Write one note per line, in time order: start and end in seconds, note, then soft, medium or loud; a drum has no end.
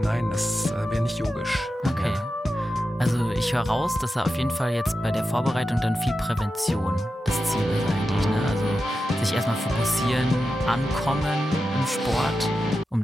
0.03 0.31 A1 medium
0.03 0.66 C5 medium
0.03 kick loud
0.03 closed hi-hat medium
0.34 1.50 A1 medium
0.34 closed hi-hat medium
0.64 1.25 D5 medium
0.64 snare medium
0.64 closed hi-hat medium
0.94 kick medium
0.94 closed hi-hat medium
1.24 1.58 C5 medium
1.24 kick medium
1.24 closed hi-hat medium
1.55 1.88 B4 medium
1.55 kick medium
1.55 closed hi-hat medium
1.85 2.13 E2 medium
1.85 2.48 D5 medium
1.85 snare loud
1.85 closed hi-hat medium
2.15 closed hi-hat medium
2.45 2.73 A1 medium
2.45 3.06 C5 loud
2.45 kick loud
2.45 closed hi-hat medium
2.76 3.92 A1 medium
2.76 closed hi-hat medium
3.05 3.63 B4 medium
3.05 snare loud
3.05 closed hi-hat medium
3.36 kick medium
3.36 closed hi-hat medium
3.66 4.27 C5 loud
3.66 kick medium
3.66 closed hi-hat medium
3.96 kick medium
3.96 closed hi-hat medium
4.25 4.54 E2 medium
4.25 4.87 D5 loud
4.25 snare medium
4.25 closed hi-hat medium
4.56 closed hi-hat soft
4.86 5.14 A1 medium
4.86 5.49 E5 loud
4.86 kick loud
4.86 closed hi-hat medium
5.16 6.34 A1 medium
5.16 closed hi-hat medium
5.46 6.08 F#5 loud
5.46 snare loud
5.46 closed hi-hat medium
5.77 kick medium
5.77 closed hi-hat medium
6.07 6.36 E5 loud
6.07 kick medium
6.07 closed hi-hat medium
6.37 6.66 A4 medium
6.37 kick medium
6.37 closed hi-hat medium
6.67 6.96 E2 medium
6.67 7.25 C5 loud
6.67 snare medium
6.67 closed hi-hat medium
6.98 closed hi-hat medium
7.27 7.56 A1 medium
7.27 8.77 A2 medium
7.27 8.78 D3 medium
7.27 12.84 G3 medium
7.27 8.80 G3 medium
7.27 8.79 C4 medium
7.27 8.78 G4 medium
7.27 7.91 B4 loud
7.27 12.84 D5 soft
7.27 12.09 G5 medium
7.27 12.84 D6 medium
7.27 kick loud
7.27 closed hi-hat medium
7.58 8.75 A1 medium
7.58 closed hi-hat medium
7.88 8.52 A4 medium
7.88 snare loud
7.88 closed hi-hat medium
8.19 kick medium
8.19 closed hi-hat medium
8.48 8.82 B4 medium
8.48 kick medium
8.48 closed hi-hat medium
8.79 9.08 A2 medium
8.79 9.08 D3 medium
8.79 9.10 G3 medium
8.79 9.10 C4 medium
8.79 9.11 G4 medium
8.79 9.11 C5 medium
8.79 kick medium
8.79 closed hi-hat medium
9.09 9.37 G2 medium
9.09 9.68 A2 medium
9.09 9.68 D3 medium
9.09 9.70 G3 medium
9.09 9.71 C4 medium
9.09 9.71 G4 medium
9.09 9.70 E5 medium
9.09 snare loud
9.09 closed hi-hat medium
9.40 closed hi-hat soft
9.69 9.98 A1 medium
9.69 11.19 A2 medium
9.69 11.19 D3 medium
9.69 11.22 G3 medium
9.69 11.22 C4 medium
9.69 11.21 G4 medium
9.69 10.13 D5 loud
9.69 kick medium
9.69 closed hi-hat medium
10.00 11.17 A1 medium
10.00 closed hi-hat medium
10.13 10.27 C5 loud
10.30 10.94 C5 medium
10.30 snare loud
10.30 closed hi-hat medium
10.60 kick medium
10.60 closed hi-hat medium
10.91 11.23 D5 medium
10.91 kick medium
10.91 closed hi-hat medium
11.21 11.49 A2 medium
11.21 11.50 D3 medium
11.21 11.52 G3 medium
11.21 11.52 C4 medium
11.21 11.53 G4 medium
11.21 11.55 G4 medium
11.21 kick medium
11.21 closed hi-hat medium
11.50 11.79 G2 medium
11.50 12.10 A2 medium
11.50 12.10 D3 medium
11.50 12.13 G3 medium
11.50 12.14 C4 medium
11.50 12.14 G4 medium
11.50 12.12 B4 medium
11.50 snare loud
11.50 closed hi-hat medium
11.82 closed hi-hat medium
12.12 12.40 A1 medium
12.12 12.84 A2 medium
12.12 12.84 D3 medium
12.12 12.84 G3 medium
12.12 12.84 C4 medium
12.12 12.84 G4 medium
12.12 12.76 A4 medium
12.12 12.84 B5 medium
12.12 kick loud
12.12 closed hi-hat medium
12.42 12.84 A1 medium
12.42 closed hi-hat medium
12.72 12.84 G4 medium
12.72 snare loud
12.72 closed hi-hat medium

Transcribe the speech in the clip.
nein, das äh, wäre nicht yogisch. Okay. Ja. Also ich höre raus, dass da auf jeden Fall jetzt bei der Vorbereitung dann viel Prävention das Ziel ist eigentlich. Ne? Mhm. Ne? Also sich erstmal fokussieren, ankommen im Sport, um